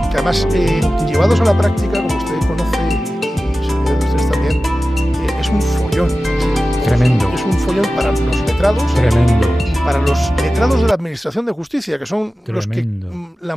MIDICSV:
0, 0, Header, 1, 7, 480
1, 0, Start_track
1, 0, Tempo, 638298
1, 614, Time_signature, 4, 2, 24, 8
1, 8204, End_track
2, 0, Start_track
2, 0, Title_t, "Oud"
2, 0, Program_c, 0, 24
2, 0, Note_on_c, 0, 65, 89
2, 133, Note_off_c, 0, 65, 0
2, 136, Note_on_c, 0, 67, 100
2, 504, Note_off_c, 0, 67, 0
2, 507, Note_on_c, 0, 69, 100
2, 615, Note_off_c, 0, 69, 0
2, 618, Note_on_c, 0, 65, 80
2, 1306, Note_off_c, 0, 65, 0
2, 1582, Note_on_c, 0, 64, 84
2, 2055, Note_off_c, 0, 64, 0
2, 2058, Note_on_c, 0, 67, 107
2, 2426, Note_off_c, 0, 67, 0
2, 2429, Note_on_c, 0, 69, 117
2, 2466, Note_off_c, 0, 69, 0
2, 2541, Note_on_c, 0, 67, 98
2, 3228, Note_off_c, 0, 67, 0
2, 3490, Note_on_c, 0, 64, 94
2, 3970, Note_off_c, 0, 64, 0
2, 3973, Note_on_c, 0, 67, 108
2, 4424, Note_off_c, 0, 67, 0
2, 4454, Note_on_c, 0, 69, 112
2, 4904, Note_off_c, 0, 69, 0
2, 4935, Note_on_c, 0, 67, 97
2, 5411, Note_off_c, 0, 67, 0
2, 5414, Note_on_c, 0, 64, 90
2, 5893, Note_off_c, 0, 64, 0
2, 5896, Note_on_c, 0, 67, 96
2, 6377, Note_off_c, 0, 67, 0
2, 6380, Note_on_c, 0, 69, 108
2, 6854, Note_off_c, 0, 69, 0
2, 6857, Note_on_c, 0, 65, 88
2, 7335, Note_off_c, 0, 65, 0
2, 7338, Note_on_c, 0, 64, 80
2, 7573, Note_off_c, 0, 64, 0
2, 7576, Note_on_c, 0, 65, 76
2, 7799, Note_off_c, 0, 65, 0
2, 7817, Note_on_c, 0, 67, 98
2, 8158, Note_off_c, 0, 67, 0
2, 8204, End_track
3, 0, Start_track
3, 0, Title_t, "Guzheng"
3, 0, Program_c, 1, 107
3, 0, Note_on_c, 1, 57, 72
3, 0, Note_on_c, 1, 65, 79
3, 0, Note_on_c, 1, 69, 76
3, 0, Note_on_c, 1, 74, 79
3, 22, Note_on_c, 1, 62, 73
3, 260, Note_off_c, 1, 57, 0
3, 263, Note_on_c, 1, 57, 72
3, 823, Note_off_c, 1, 69, 0
3, 856, Note_on_c, 1, 72, 103
3, 982, Note_on_c, 1, 64, 92
3, 1028, Note_off_c, 1, 65, 0
3, 1043, Note_off_c, 1, 74, 0
3, 1095, Note_on_c, 1, 67, 94
3, 1462, Note_on_c, 1, 60, 74
3, 1572, Note_on_c, 1, 69, 81
3, 1697, Note_off_c, 1, 69, 0
3, 1700, Note_on_c, 1, 69, 77
3, 1815, Note_on_c, 1, 74, 76
3, 1939, Note_off_c, 1, 64, 0
3, 1942, Note_on_c, 1, 64, 98
3, 2053, Note_off_c, 1, 67, 0
3, 2056, Note_on_c, 1, 67, 101
3, 2127, Note_off_c, 1, 62, 0
3, 2344, Note_off_c, 1, 72, 0
3, 2423, Note_on_c, 1, 62, 70
3, 2660, Note_off_c, 1, 62, 0
3, 2663, Note_on_c, 1, 62, 75
3, 2766, Note_off_c, 1, 57, 0
3, 2772, Note_off_c, 1, 64, 0
3, 2775, Note_on_c, 1, 64, 98
3, 2901, Note_off_c, 1, 69, 0
3, 2904, Note_on_c, 1, 69, 95
3, 3014, Note_off_c, 1, 69, 0
3, 3017, Note_on_c, 1, 69, 83
3, 3142, Note_on_c, 1, 57, 80
3, 3204, Note_off_c, 1, 74, 0
3, 3253, Note_off_c, 1, 64, 0
3, 3256, Note_on_c, 1, 64, 79
3, 3492, Note_on_c, 1, 74, 84
3, 3718, Note_off_c, 1, 60, 0
3, 3826, Note_off_c, 1, 67, 0
3, 3861, Note_off_c, 1, 62, 0
3, 3864, Note_on_c, 1, 62, 73
3, 4101, Note_off_c, 1, 57, 0
3, 4104, Note_on_c, 1, 57, 70
3, 4668, Note_off_c, 1, 69, 0
3, 4697, Note_on_c, 1, 72, 101
3, 4823, Note_off_c, 1, 64, 0
3, 4826, Note_on_c, 1, 64, 90
3, 4881, Note_off_c, 1, 74, 0
3, 4934, Note_on_c, 1, 67, 101
3, 5305, Note_on_c, 1, 60, 73
3, 5417, Note_on_c, 1, 69, 77
3, 5537, Note_off_c, 1, 69, 0
3, 5540, Note_on_c, 1, 69, 76
3, 5655, Note_on_c, 1, 74, 73
3, 5775, Note_off_c, 1, 64, 0
3, 5778, Note_on_c, 1, 64, 98
3, 5891, Note_off_c, 1, 67, 0
3, 5894, Note_on_c, 1, 67, 99
3, 5969, Note_off_c, 1, 62, 0
3, 6186, Note_off_c, 1, 72, 0
3, 6260, Note_on_c, 1, 62, 71
3, 6498, Note_off_c, 1, 62, 0
3, 6501, Note_on_c, 1, 62, 73
3, 6607, Note_off_c, 1, 57, 0
3, 6608, Note_off_c, 1, 64, 0
3, 6611, Note_on_c, 1, 64, 101
3, 6735, Note_off_c, 1, 69, 0
3, 6738, Note_on_c, 1, 69, 99
3, 6845, Note_off_c, 1, 69, 0
3, 6848, Note_on_c, 1, 69, 80
3, 6979, Note_on_c, 1, 57, 75
3, 7044, Note_off_c, 1, 74, 0
3, 7092, Note_on_c, 1, 65, 81
3, 7137, Note_off_c, 1, 64, 0
3, 7329, Note_on_c, 1, 74, 81
3, 7561, Note_off_c, 1, 60, 0
3, 7664, Note_off_c, 1, 67, 0
3, 7695, Note_off_c, 1, 62, 0
3, 7698, Note_on_c, 1, 62, 69
3, 7938, Note_off_c, 1, 57, 0
3, 7941, Note_on_c, 1, 57, 66
3, 8204, Note_off_c, 1, 57, 0
3, 8204, Note_off_c, 1, 62, 0
3, 8204, Note_off_c, 1, 65, 0
3, 8204, Note_off_c, 1, 69, 0
3, 8204, Note_off_c, 1, 74, 0
3, 8204, End_track
4, 0, Start_track
4, 0, Title_t, "Tine electric piano"
4, 0, Program_c, 2, 4
4, 0, Control_c, 2, 64, 127
4, 0, Note_on_c, 2, 53, 83
4, 0, Note_on_c, 2, 57, 76
4, 0, Note_on_c, 2, 60, 69
4, 0, Note_on_c, 2, 65, 85
4, 579, Note_off_c, 2, 57, 0
4, 586, Note_off_c, 2, 60, 0
4, 594, Note_off_c, 2, 53, 0
4, 604, Note_on_c, 2, 57, 82
4, 614, Note_on_c, 2, 60, 77
4, 620, Note_off_c, 2, 65, 0
4, 620, Note_on_c, 2, 65, 90
4, 947, Note_off_c, 2, 57, 0
4, 951, Note_off_c, 2, 60, 0
4, 955, Note_off_c, 2, 65, 0
4, 971, Note_on_c, 2, 57, 88
4, 978, Note_on_c, 2, 60, 76
4, 987, Note_on_c, 2, 53, 92
4, 1302, Note_off_c, 2, 57, 0
4, 1305, Note_off_c, 2, 60, 0
4, 1310, Note_off_c, 2, 53, 0
4, 1315, Note_on_c, 2, 57, 77
4, 1329, Note_on_c, 2, 60, 73
4, 1345, Note_on_c, 2, 53, 83
4, 2498, Note_off_c, 2, 57, 0
4, 2505, Note_off_c, 2, 60, 0
4, 2513, Note_off_c, 2, 53, 0
4, 2524, Note_on_c, 2, 52, 87
4, 2532, Note_on_c, 2, 60, 74
4, 2540, Note_on_c, 2, 62, 91
4, 2545, Control_c, 2, 64, 0
4, 2671, Control_c, 2, 64, 127
4, 2867, Note_off_c, 2, 52, 0
4, 2871, Note_off_c, 2, 60, 0
4, 2875, Note_off_c, 2, 62, 0
4, 2891, Note_on_c, 2, 52, 81
4, 2899, Note_on_c, 2, 60, 76
4, 2907, Note_on_c, 2, 62, 95
4, 3222, Note_off_c, 2, 52, 0
4, 3226, Note_off_c, 2, 60, 0
4, 3230, Note_off_c, 2, 62, 0
4, 3237, Note_on_c, 2, 52, 79
4, 3250, Note_on_c, 2, 60, 68
4, 3267, Note_on_c, 2, 62, 88
4, 4419, Note_off_c, 2, 52, 0
4, 4426, Note_off_c, 2, 60, 0
4, 4434, Note_off_c, 2, 62, 0
4, 4447, Note_on_c, 2, 52, 84
4, 4457, Note_on_c, 2, 60, 77
4, 4462, Note_on_c, 2, 62, 95
4, 4788, Note_off_c, 2, 52, 0
4, 4793, Note_off_c, 2, 60, 0
4, 4796, Note_off_c, 2, 62, 0
4, 4813, Note_on_c, 2, 52, 85
4, 4821, Note_on_c, 2, 60, 80
4, 4829, Note_on_c, 2, 62, 90
4, 5143, Note_off_c, 2, 52, 0
4, 5147, Note_off_c, 2, 60, 0
4, 5151, Note_off_c, 2, 62, 0
4, 5157, Note_on_c, 2, 52, 79
4, 5172, Note_on_c, 2, 60, 69
4, 5187, Note_on_c, 2, 62, 78
4, 6339, Note_off_c, 2, 52, 0
4, 6347, Note_off_c, 2, 60, 0
4, 6354, Note_off_c, 2, 62, 0
4, 6362, Note_on_c, 2, 53, 87
4, 6369, Note_on_c, 2, 60, 79
4, 6378, Note_on_c, 2, 64, 92
4, 6385, Control_c, 2, 64, 0
4, 6534, Control_c, 2, 64, 127
4, 6706, Note_off_c, 2, 53, 0
4, 6709, Note_off_c, 2, 60, 0
4, 6713, Note_off_c, 2, 64, 0
4, 6731, Note_on_c, 2, 53, 86
4, 6738, Note_on_c, 2, 60, 78
4, 6745, Note_on_c, 2, 64, 91
4, 7062, Note_off_c, 2, 53, 0
4, 7065, Note_off_c, 2, 60, 0
4, 7069, Note_off_c, 2, 64, 0
4, 7077, Note_on_c, 2, 53, 71
4, 7094, Note_on_c, 2, 60, 72
4, 7108, Note_on_c, 2, 76, 85
4, 8204, Note_off_c, 2, 53, 0
4, 8204, Note_off_c, 2, 60, 0
4, 8204, Note_off_c, 2, 76, 0
4, 8204, End_track
5, 0, Start_track
5, 0, Title_t, "String section"
5, 0, Program_c, 3, 48
5, 0, Note_on_c, 3, 45, 77
5, 0, Note_on_c, 3, 60, 81
5, 2531, Note_on_c, 3, 48, 82
5, 2537, Note_off_c, 3, 45, 0
5, 2919, Note_on_c, 3, 52, 80
5, 3085, Note_on_c, 3, 62, 80
5, 3683, Note_on_c, 3, 67, 86
5, 4021, Note_off_c, 3, 60, 0
5, 6375, Note_off_c, 3, 52, 0
5, 6455, Note_on_c, 3, 53, 80
5, 7333, Note_off_c, 3, 67, 0
5, 7758, Note_on_c, 3, 81, 85
5, 8204, Note_off_c, 3, 48, 0
5, 8204, Note_off_c, 3, 53, 0
5, 8204, Note_off_c, 3, 62, 0
5, 8204, Note_off_c, 3, 81, 0
5, 8204, End_track
6, 0, Start_track
6, 0, Title_t, "Sub bass"
6, 0, Program_c, 4, 38
6, 0, Note_on_c, 4, 29, 107
6, 563, Note_off_c, 4, 29, 0
6, 614, Note_on_c, 4, 29, 98
6, 789, Note_off_c, 4, 29, 0
6, 856, Note_on_c, 4, 41, 114
6, 1283, Note_off_c, 4, 41, 0
6, 1814, Note_on_c, 4, 33, 116
6, 2242, Note_off_c, 4, 33, 0
6, 2532, Note_on_c, 4, 36, 110
6, 4401, Note_off_c, 4, 36, 0
6, 4454, Note_on_c, 4, 36, 104
6, 4629, Note_off_c, 4, 36, 0
6, 4692, Note_on_c, 4, 31, 107
6, 5121, Note_off_c, 4, 31, 0
6, 6023, Note_on_c, 4, 34, 100
6, 6323, Note_off_c, 4, 34, 0
6, 6373, Note_on_c, 4, 38, 108
6, 8204, Note_off_c, 4, 38, 0
6, 8204, End_track
7, 0, Start_track
7, 0, Title_t, "Drums"
7, 22, Note_on_c, 9, 36, 62
7, 25, Note_on_c, 9, 46, 33
7, 27, Note_on_c, 9, 82, 35
7, 97, Note_off_c, 9, 36, 0
7, 100, Note_off_c, 9, 46, 0
7, 102, Note_off_c, 9, 82, 0
7, 135, Note_on_c, 9, 37, 80
7, 135, Note_on_c, 9, 46, 65
7, 136, Note_on_c, 9, 82, 44
7, 210, Note_off_c, 9, 37, 0
7, 210, Note_off_c, 9, 46, 0
7, 211, Note_off_c, 9, 82, 0
7, 265, Note_on_c, 9, 46, 49
7, 266, Note_on_c, 9, 82, 33
7, 340, Note_off_c, 9, 46, 0
7, 341, Note_off_c, 9, 82, 0
7, 378, Note_on_c, 9, 82, 75
7, 453, Note_off_c, 9, 82, 0
7, 506, Note_on_c, 9, 46, 34
7, 508, Note_on_c, 9, 82, 33
7, 581, Note_off_c, 9, 46, 0
7, 583, Note_off_c, 9, 82, 0
7, 615, Note_on_c, 9, 36, 125
7, 616, Note_on_c, 9, 46, 63
7, 618, Note_on_c, 9, 82, 45
7, 690, Note_off_c, 9, 36, 0
7, 691, Note_off_c, 9, 46, 0
7, 693, Note_off_c, 9, 82, 0
7, 746, Note_on_c, 9, 46, 46
7, 748, Note_on_c, 9, 82, 34
7, 822, Note_off_c, 9, 46, 0
7, 823, Note_off_c, 9, 82, 0
7, 857, Note_on_c, 9, 82, 79
7, 932, Note_off_c, 9, 82, 0
7, 983, Note_on_c, 9, 46, 31
7, 984, Note_on_c, 9, 82, 33
7, 1058, Note_off_c, 9, 46, 0
7, 1060, Note_off_c, 9, 82, 0
7, 1093, Note_on_c, 9, 46, 59
7, 1094, Note_on_c, 9, 82, 42
7, 1168, Note_off_c, 9, 46, 0
7, 1170, Note_off_c, 9, 82, 0
7, 1223, Note_on_c, 9, 46, 46
7, 1224, Note_on_c, 9, 82, 32
7, 1298, Note_off_c, 9, 46, 0
7, 1299, Note_off_c, 9, 82, 0
7, 1335, Note_on_c, 9, 36, 106
7, 1336, Note_on_c, 9, 82, 80
7, 1410, Note_off_c, 9, 36, 0
7, 1412, Note_off_c, 9, 82, 0
7, 1465, Note_on_c, 9, 46, 28
7, 1465, Note_on_c, 9, 75, 69
7, 1466, Note_on_c, 9, 82, 33
7, 1540, Note_off_c, 9, 46, 0
7, 1540, Note_off_c, 9, 75, 0
7, 1541, Note_off_c, 9, 82, 0
7, 1575, Note_on_c, 9, 36, 62
7, 1576, Note_on_c, 9, 46, 73
7, 1577, Note_on_c, 9, 82, 48
7, 1650, Note_off_c, 9, 36, 0
7, 1651, Note_off_c, 9, 46, 0
7, 1652, Note_off_c, 9, 82, 0
7, 1704, Note_on_c, 9, 46, 46
7, 1706, Note_on_c, 9, 82, 32
7, 1779, Note_off_c, 9, 46, 0
7, 1781, Note_off_c, 9, 82, 0
7, 1815, Note_on_c, 9, 36, 111
7, 1815, Note_on_c, 9, 82, 80
7, 1890, Note_off_c, 9, 36, 0
7, 1890, Note_off_c, 9, 82, 0
7, 1944, Note_on_c, 9, 46, 30
7, 1945, Note_on_c, 9, 82, 36
7, 2019, Note_off_c, 9, 46, 0
7, 2020, Note_off_c, 9, 82, 0
7, 2055, Note_on_c, 9, 37, 85
7, 2055, Note_on_c, 9, 46, 68
7, 2057, Note_on_c, 9, 82, 46
7, 2130, Note_off_c, 9, 37, 0
7, 2130, Note_off_c, 9, 46, 0
7, 2132, Note_off_c, 9, 82, 0
7, 2185, Note_on_c, 9, 46, 44
7, 2185, Note_on_c, 9, 75, 60
7, 2186, Note_on_c, 9, 82, 32
7, 2260, Note_off_c, 9, 46, 0
7, 2260, Note_off_c, 9, 75, 0
7, 2262, Note_off_c, 9, 82, 0
7, 2299, Note_on_c, 9, 82, 79
7, 2374, Note_off_c, 9, 82, 0
7, 2425, Note_on_c, 9, 46, 30
7, 2425, Note_on_c, 9, 75, 81
7, 2426, Note_on_c, 9, 82, 33
7, 2500, Note_off_c, 9, 46, 0
7, 2500, Note_off_c, 9, 75, 0
7, 2501, Note_off_c, 9, 82, 0
7, 2534, Note_on_c, 9, 36, 119
7, 2535, Note_on_c, 9, 46, 64
7, 2536, Note_on_c, 9, 82, 46
7, 2609, Note_off_c, 9, 36, 0
7, 2610, Note_off_c, 9, 46, 0
7, 2612, Note_off_c, 9, 82, 0
7, 2663, Note_on_c, 9, 46, 48
7, 2738, Note_off_c, 9, 46, 0
7, 2778, Note_on_c, 9, 82, 79
7, 2853, Note_off_c, 9, 82, 0
7, 2905, Note_on_c, 9, 46, 28
7, 2906, Note_on_c, 9, 82, 36
7, 2980, Note_off_c, 9, 46, 0
7, 2982, Note_off_c, 9, 82, 0
7, 3016, Note_on_c, 9, 46, 57
7, 3018, Note_on_c, 9, 82, 44
7, 3091, Note_off_c, 9, 46, 0
7, 3093, Note_off_c, 9, 82, 0
7, 3147, Note_on_c, 9, 46, 44
7, 3149, Note_on_c, 9, 82, 35
7, 3222, Note_off_c, 9, 46, 0
7, 3224, Note_off_c, 9, 82, 0
7, 3258, Note_on_c, 9, 37, 80
7, 3259, Note_on_c, 9, 82, 76
7, 3333, Note_off_c, 9, 37, 0
7, 3334, Note_off_c, 9, 82, 0
7, 3382, Note_on_c, 9, 36, 112
7, 3387, Note_on_c, 9, 46, 29
7, 3387, Note_on_c, 9, 75, 73
7, 3388, Note_on_c, 9, 82, 32
7, 3457, Note_off_c, 9, 36, 0
7, 3462, Note_off_c, 9, 46, 0
7, 3462, Note_off_c, 9, 75, 0
7, 3463, Note_off_c, 9, 82, 0
7, 3498, Note_on_c, 9, 46, 67
7, 3499, Note_on_c, 9, 82, 44
7, 3573, Note_off_c, 9, 46, 0
7, 3574, Note_off_c, 9, 82, 0
7, 3624, Note_on_c, 9, 46, 44
7, 3626, Note_on_c, 9, 82, 35
7, 3700, Note_off_c, 9, 46, 0
7, 3701, Note_off_c, 9, 82, 0
7, 3736, Note_on_c, 9, 75, 57
7, 3738, Note_on_c, 9, 82, 80
7, 3812, Note_off_c, 9, 75, 0
7, 3813, Note_off_c, 9, 82, 0
7, 3862, Note_on_c, 9, 36, 61
7, 3864, Note_on_c, 9, 46, 31
7, 3865, Note_on_c, 9, 82, 35
7, 3937, Note_off_c, 9, 36, 0
7, 3939, Note_off_c, 9, 46, 0
7, 3941, Note_off_c, 9, 82, 0
7, 3975, Note_on_c, 9, 37, 80
7, 3975, Note_on_c, 9, 46, 68
7, 3976, Note_on_c, 9, 82, 44
7, 4050, Note_off_c, 9, 37, 0
7, 4050, Note_off_c, 9, 46, 0
7, 4051, Note_off_c, 9, 82, 0
7, 4102, Note_on_c, 9, 46, 42
7, 4104, Note_on_c, 9, 82, 34
7, 4178, Note_off_c, 9, 46, 0
7, 4179, Note_off_c, 9, 82, 0
7, 4216, Note_on_c, 9, 82, 84
7, 4292, Note_off_c, 9, 82, 0
7, 4343, Note_on_c, 9, 46, 32
7, 4345, Note_on_c, 9, 82, 36
7, 4418, Note_off_c, 9, 46, 0
7, 4420, Note_off_c, 9, 82, 0
7, 4454, Note_on_c, 9, 36, 121
7, 4455, Note_on_c, 9, 46, 61
7, 4456, Note_on_c, 9, 82, 45
7, 4530, Note_off_c, 9, 36, 0
7, 4530, Note_off_c, 9, 46, 0
7, 4531, Note_off_c, 9, 82, 0
7, 4582, Note_on_c, 9, 46, 44
7, 4584, Note_on_c, 9, 82, 31
7, 4657, Note_off_c, 9, 46, 0
7, 4659, Note_off_c, 9, 82, 0
7, 4697, Note_on_c, 9, 82, 76
7, 4772, Note_off_c, 9, 82, 0
7, 4823, Note_on_c, 9, 46, 30
7, 4825, Note_on_c, 9, 82, 35
7, 4898, Note_off_c, 9, 46, 0
7, 4900, Note_off_c, 9, 82, 0
7, 4933, Note_on_c, 9, 46, 57
7, 4935, Note_on_c, 9, 82, 41
7, 5009, Note_off_c, 9, 46, 0
7, 5010, Note_off_c, 9, 82, 0
7, 5060, Note_on_c, 9, 46, 42
7, 5062, Note_on_c, 9, 82, 32
7, 5136, Note_off_c, 9, 46, 0
7, 5137, Note_off_c, 9, 82, 0
7, 5175, Note_on_c, 9, 36, 107
7, 5177, Note_on_c, 9, 82, 81
7, 5250, Note_off_c, 9, 36, 0
7, 5252, Note_off_c, 9, 82, 0
7, 5302, Note_on_c, 9, 46, 29
7, 5302, Note_on_c, 9, 75, 69
7, 5304, Note_on_c, 9, 82, 32
7, 5377, Note_off_c, 9, 46, 0
7, 5377, Note_off_c, 9, 75, 0
7, 5379, Note_off_c, 9, 82, 0
7, 5415, Note_on_c, 9, 36, 62
7, 5415, Note_on_c, 9, 46, 64
7, 5417, Note_on_c, 9, 82, 44
7, 5490, Note_off_c, 9, 36, 0
7, 5491, Note_off_c, 9, 46, 0
7, 5492, Note_off_c, 9, 82, 0
7, 5542, Note_on_c, 9, 46, 43
7, 5543, Note_on_c, 9, 82, 33
7, 5617, Note_off_c, 9, 46, 0
7, 5619, Note_off_c, 9, 82, 0
7, 5653, Note_on_c, 9, 82, 80
7, 5655, Note_on_c, 9, 36, 111
7, 5728, Note_off_c, 9, 82, 0
7, 5730, Note_off_c, 9, 36, 0
7, 5782, Note_on_c, 9, 46, 28
7, 5783, Note_on_c, 9, 82, 35
7, 5857, Note_off_c, 9, 46, 0
7, 5858, Note_off_c, 9, 82, 0
7, 5893, Note_on_c, 9, 37, 74
7, 5893, Note_on_c, 9, 46, 60
7, 5894, Note_on_c, 9, 82, 45
7, 5968, Note_off_c, 9, 37, 0
7, 5968, Note_off_c, 9, 46, 0
7, 5970, Note_off_c, 9, 82, 0
7, 6021, Note_on_c, 9, 46, 44
7, 6021, Note_on_c, 9, 75, 60
7, 6023, Note_on_c, 9, 82, 33
7, 6097, Note_off_c, 9, 46, 0
7, 6097, Note_off_c, 9, 75, 0
7, 6098, Note_off_c, 9, 82, 0
7, 6134, Note_on_c, 9, 82, 78
7, 6210, Note_off_c, 9, 82, 0
7, 6261, Note_on_c, 9, 46, 31
7, 6261, Note_on_c, 9, 75, 74
7, 6263, Note_on_c, 9, 82, 35
7, 6337, Note_off_c, 9, 46, 0
7, 6337, Note_off_c, 9, 75, 0
7, 6338, Note_off_c, 9, 82, 0
7, 6372, Note_on_c, 9, 46, 66
7, 6374, Note_on_c, 9, 36, 121
7, 6374, Note_on_c, 9, 82, 42
7, 6447, Note_off_c, 9, 46, 0
7, 6449, Note_off_c, 9, 36, 0
7, 6449, Note_off_c, 9, 82, 0
7, 6495, Note_on_c, 9, 46, 42
7, 6571, Note_off_c, 9, 46, 0
7, 6610, Note_on_c, 9, 82, 73
7, 6685, Note_off_c, 9, 82, 0
7, 6736, Note_on_c, 9, 46, 29
7, 6737, Note_on_c, 9, 82, 32
7, 6811, Note_off_c, 9, 46, 0
7, 6812, Note_off_c, 9, 82, 0
7, 6848, Note_on_c, 9, 46, 59
7, 6850, Note_on_c, 9, 82, 38
7, 6924, Note_off_c, 9, 46, 0
7, 6925, Note_off_c, 9, 82, 0
7, 6978, Note_on_c, 9, 46, 44
7, 6979, Note_on_c, 9, 82, 33
7, 7053, Note_off_c, 9, 46, 0
7, 7054, Note_off_c, 9, 82, 0
7, 7087, Note_on_c, 9, 37, 72
7, 7089, Note_on_c, 9, 82, 76
7, 7162, Note_off_c, 9, 37, 0
7, 7164, Note_off_c, 9, 82, 0
7, 7218, Note_on_c, 9, 46, 30
7, 7218, Note_on_c, 9, 75, 79
7, 7220, Note_on_c, 9, 82, 33
7, 7221, Note_on_c, 9, 36, 109
7, 7293, Note_off_c, 9, 46, 0
7, 7293, Note_off_c, 9, 75, 0
7, 7295, Note_off_c, 9, 82, 0
7, 7296, Note_off_c, 9, 36, 0
7, 7327, Note_on_c, 9, 46, 63
7, 7328, Note_on_c, 9, 82, 45
7, 7402, Note_off_c, 9, 46, 0
7, 7404, Note_off_c, 9, 82, 0
7, 7458, Note_on_c, 9, 46, 43
7, 7459, Note_on_c, 9, 82, 33
7, 7533, Note_off_c, 9, 46, 0
7, 7535, Note_off_c, 9, 82, 0
7, 7570, Note_on_c, 9, 75, 60
7, 7571, Note_on_c, 9, 82, 78
7, 7645, Note_off_c, 9, 75, 0
7, 7646, Note_off_c, 9, 82, 0
7, 7697, Note_on_c, 9, 46, 30
7, 7698, Note_on_c, 9, 82, 34
7, 7701, Note_on_c, 9, 36, 61
7, 7772, Note_off_c, 9, 46, 0
7, 7773, Note_off_c, 9, 82, 0
7, 7776, Note_off_c, 9, 36, 0
7, 7808, Note_on_c, 9, 37, 70
7, 7808, Note_on_c, 9, 46, 63
7, 7809, Note_on_c, 9, 82, 45
7, 7883, Note_off_c, 9, 37, 0
7, 7883, Note_off_c, 9, 46, 0
7, 7885, Note_off_c, 9, 82, 0
7, 7936, Note_on_c, 9, 46, 43
7, 7938, Note_on_c, 9, 82, 33
7, 8011, Note_off_c, 9, 46, 0
7, 8013, Note_off_c, 9, 82, 0
7, 8051, Note_on_c, 9, 82, 81
7, 8126, Note_off_c, 9, 82, 0
7, 8180, Note_on_c, 9, 46, 30
7, 8204, Note_off_c, 9, 46, 0
7, 8204, End_track
0, 0, End_of_file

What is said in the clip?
Que además, eh, llevados a la práctica, como usted conoce y, servidores de ustedes también, eh, es un follón. Tremendo. Es un follón para los letrados. Tremendo. Y para los letrados de la Administración de Justicia, que son los que mm, la